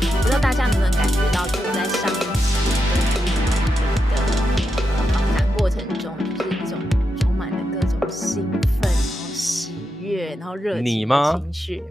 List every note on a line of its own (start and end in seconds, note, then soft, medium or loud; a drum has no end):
0.00 0.20 G1 loud
0.00 0.20 G3 medium
0.00 0.22 E4 medium
0.00 0.20 G4 medium
0.00 0.20 B4 medium
0.00 0.20 D5 medium
0.00 0.23 E5 medium
0.00 0.20 F#5 loud
0.00 0.20 F#6 medium
0.00 snare medium
0.10 0.21 G3 medium
0.10 0.21 B3 medium
0.10 0.22 D4 medium
0.10 0.22 F#4 medium
0.10 closed hi-hat medium
0.22 0.70 G1 loud
0.22 0.70 G3 medium
0.22 0.70 G4 medium
0.22 0.70 B4 medium
0.22 0.70 D5 medium
0.22 0.70 F#5 loud
0.22 0.70 F#6 medium
0.22 closed hi-hat medium
0.27 closed hi-hat medium
0.32 0.60 D4 medium
0.32 0.60 D5 loud
0.32 closed hi-hat medium
0.42 0.51 G3 medium
0.42 0.51 B3 medium
0.42 0.52 D4 medium
0.42 0.52 F#4 loud
0.42 kick loud
0.52 closed hi-hat medium
0.71 1.31 G1 loud
0.71 0.82 G3 medium
0.71 1.31 G3 medium
0.71 0.82 B3 medium
0.71 0.83 D4 medium
0.71 0.93 E4 medium
0.71 0.83 F#4 medium
0.71 1.31 G4 medium
0.71 1.31 B4 medium
0.71 1.31 D5 medium
0.71 0.93 E5 medium
0.71 1.31 F#5 loud
0.71 1.31 F#6 loud
0.71 kick loud
0.71 closed hi-hat medium
0.93 closed hi-hat medium
1.03 1.12 G3 medium
1.03 1.12 B3 medium
1.03 1.12 D4 medium
1.03 1.13 F#4 loud
1.03 closed hi-hat medium
1.08 closed hi-hat medium
1.13 closed hi-hat medium
1.32 1.53 G1 loud
1.32 1.43 G3 loud
1.32 1.72 G3 medium
1.32 1.43 B3 medium
1.32 1.43 D4 medium
1.32 1.54 F#4 medium
1.32 1.44 F#4 loud
1.32 1.72 G4 medium
1.32 1.72 B4 medium
1.32 1.72 D5 medium
1.32 1.54 F#5 medium
1.32 1.72 F#5 loud
1.32 kick medium
1.32 snare medium
1.32 closed hi-hat medium
1.39 closed hi-hat medium
1.44 closed hi-hat soft
1.49 closed hi-hat medium
1.54 snare loud
1.54 closed hi-hat medium
1.64 1.85 A4 medium
1.64 1.85 A5 medium
1.72 2.02 G3 medium
1.72 2.02 G3 loud
1.72 2.02 B3 medium
1.72 2.02 D4 medium
1.72 2.03 F#4 medium
1.72 2.02 G4 medium
1.72 2.02 B4 medium
1.72 2.02 D5 medium
1.72 2.02 G5 loud
1.72 2.02 G6 loud
1.72 closed hi-hat medium
1.85 closed hi-hat medium
1.89 closed hi-hat medium
1.94 2.22 B4 medium
1.94 2.22 B5 loud
1.94 snare medium
1.94 closed hi-hat medium
2.04 2.13 G3 loud
2.04 2.32 G3 medium
2.04 2.13 B3 medium
2.04 2.14 D4 medium
2.04 2.14 F#4 loud
2.04 2.32 G4 medium
2.04 2.32 B4 medium
2.04 2.32 D5 medium
2.04 2.32 E5 medium
2.04 2.32 E6 medium
2.08 snare medium
2.14 closed hi-hat medium
2.21 snare loud
2.33 2.93 G1 loud
2.33 8.79 E3 medium
2.33 2.93 G3 medium
2.33 2.44 A3 medium
2.33 2.44 B3 medium
2.33 5.36 B3 medium
2.33 2.45 D4 medium
2.33 2.45 E4 medium
2.33 2.93 G4 medium
2.33 5.36 A4 medium
2.33 2.93 B4 medium
2.33 2.93 E5 medium
2.33 2.93 A5 medium
2.33 kick loud
2.33 closed hi-hat medium
2.33 crash medium
2.33 downlifter medium
2.55 closed hi-hat medium
2.65 2.74 A3 medium
2.65 2.74 B3 medium
2.65 2.74 D4 medium
2.65 2.75 E4 loud
2.65 closed hi-hat soft
2.71 closed hi-hat medium
2.75 closed hi-hat medium
2.94 3.45 G1 loud
2.94 3.44 G3 medium
2.94 3.05 A3 loud
2.94 3.05 B3 medium
2.94 3.06 D4 medium
2.94 3.06 E4 loud
2.94 3.44 G4 medium
2.94 3.44 B4 medium
2.94 3.44 E5 medium
2.94 3.44 A5 loud
2.94 closed hi-hat soft
3.01 closed hi-hat medium
3.06 closed hi-hat soft
3.11 closed hi-hat medium
3.16 snare loud
3.16 closed hi-hat medium
3.27 snare medium
3.35 3.45 A3 medium
3.35 3.46 B3 medium
3.35 3.46 D4 medium
3.35 3.46 E4 medium
3.35 closed hi-hat medium
3.47 3.95 G1 medium
3.47 3.94 G3 medium
3.47 3.94 G4 medium
3.47 3.94 B4 medium
3.47 3.94 E5 medium
3.47 3.94 A5 medium
3.47 closed hi-hat medium
3.52 closed hi-hat medium
3.56 closed hi-hat medium
3.66 3.75 A3 medium
3.66 3.76 B3 medium
3.66 3.76 D4 medium
3.66 3.76 E4 loud
3.66 kick loud
3.76 closed hi-hat medium
3.96 4.56 G1 loud
3.96 4.55 G3 medium
3.96 4.06 A3 medium
3.96 4.07 B3 medium
3.96 4.07 D4 medium
3.96 4.07 E4 medium
3.96 4.55 G4 medium
3.96 4.55 B4 medium
3.96 4.55 E5 medium
3.96 4.55 A5 loud
3.96 kick loud
3.96 closed hi-hat medium
4.17 closed hi-hat medium
4.27 4.36 A3 medium
4.27 4.36 B3 medium
4.27 4.37 D4 medium
4.27 4.37 E4 loud
4.27 closed hi-hat medium
4.32 closed hi-hat medium
4.37 closed hi-hat medium
4.57 5.07 G1 loud
4.57 5.06 G3 medium
4.57 4.67 A3 loud
4.57 4.67 B3 medium
4.57 4.68 D4 medium
4.57 4.68 E4 loud
4.57 5.06 G4 medium
4.57 5.06 B4 medium
4.57 5.06 E5 medium
4.57 5.06 A5 loud
4.57 kick medium
4.57 snare medium
4.57 closed hi-hat soft
4.63 closed hi-hat medium
4.68 closed hi-hat soft
4.73 closed hi-hat medium
4.78 snare loud
4.78 closed hi-hat medium
4.97 5.08 A3 medium
4.97 5.08 B3 medium
4.97 5.08 D4 medium
4.97 5.09 E4 medium
4.97 closed hi-hat medium
5.09 5.35 G1 loud
5.09 5.37 G3 medium
5.09 5.37 G4 medium
5.09 5.37 B4 medium
5.09 5.37 E5 medium
5.09 5.37 A5 loud
5.09 closed hi-hat soft
5.14 closed hi-hat medium
5.18 closed hi-hat medium
5.28 5.37 A3 medium
5.28 5.37 B3 medium
5.28 5.37 D4 medium
5.28 5.38 E4 loud
5.39 8.80 C#4 medium
5.39 8.80 F#4 medium
5.39 kick loud
5.39 closed hi-hat medium
5.58 5.68 F#3 medium
5.58 5.69 A3 medium
5.58 5.69 C#4 medium
5.58 5.69 E4 medium
5.58 kick loud
5.58 closed hi-hat medium
5.79 closed hi-hat medium
5.89 5.98 F#3 medium
5.89 5.98 A3 medium
5.89 5.99 C#4 medium
5.89 5.99 E4 loud
5.89 closed hi-hat soft
5.95 closed hi-hat medium
6.00 closed hi-hat medium
6.18 6.29 F#3 loud
6.18 6.30 A3 medium
6.18 6.30 C#4 medium
6.18 6.30 E4 loud
6.18 closed hi-hat soft
6.25 closed hi-hat medium
6.31 closed hi-hat soft
6.35 closed hi-hat medium
6.40 snare loud
6.40 closed hi-hat medium
6.51 snare medium
6.59 6.70 F#3 medium
6.59 6.70 A3 medium
6.59 6.70 C#4 medium
6.59 6.71 E4 medium
6.59 closed hi-hat medium
6.71 closed hi-hat soft
6.76 closed hi-hat medium
6.81 closed hi-hat medium
6.90 7.00 F#3 medium
6.90 7.00 A3 medium
6.90 7.00 C#4 medium
6.90 7.01 E4 loud
6.90 kick loud
7.01 closed hi-hat medium
7.20 7.31 F#3 medium
7.20 7.31 A3 medium
7.20 7.31 C#4 medium
7.20 7.32 E4 medium
7.20 kick loud
7.20 closed hi-hat medium
7.42 closed hi-hat medium
7.51 7.60 F#3 medium
7.51 7.61 A3 medium
7.51 7.61 C#4 medium
7.51 7.61 E4 loud
7.51 closed hi-hat soft
7.57 closed hi-hat medium
7.62 closed hi-hat medium
7.81 7.91 F#3 medium
7.81 7.92 A3 medium
7.81 7.92 C#4 medium
7.81 7.92 E4 loud
7.81 kick medium
7.81 snare medium
7.81 closed hi-hat soft
7.88 closed hi-hat medium
7.93 closed hi-hat soft
7.98 closed hi-hat medium
8.02 snare loud
8.02 closed hi-hat medium
8.21 8.50 F#3 medium
8.21 8.51 A3 medium
8.21 8.51 C#4 medium
8.21 8.51 E4 medium
8.21 closed hi-hat medium
8.33 closed hi-hat soft
8.38 closed hi-hat medium
8.43 closed hi-hat medium
8.52 8.62 F#3 loud
8.52 8.62 A3 medium
8.52 8.62 C#4 medium
8.52 8.63 E4 loud
8.63 kick loud
8.80 9.02 G1 loud
8.80 8.99 G3 medium
8.80 8.97 A3 medium
8.80 8.98 B3 medium
8.80 8.99 D4 medium
8.80 8.99 G4 medium
8.80 8.99 B4 medium
8.80 8.98 E5 medium
8.80 8.98 A5 medium
8.80 kick loud
8.80 crash medium
8.86 9.00 E4 medium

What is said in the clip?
不知道大家能不能感觉到，就是我在上一集我们跟一如一零的呃访谈过程中，就是一种充满了各种兴奋，然后喜悦，然后热情的情绪。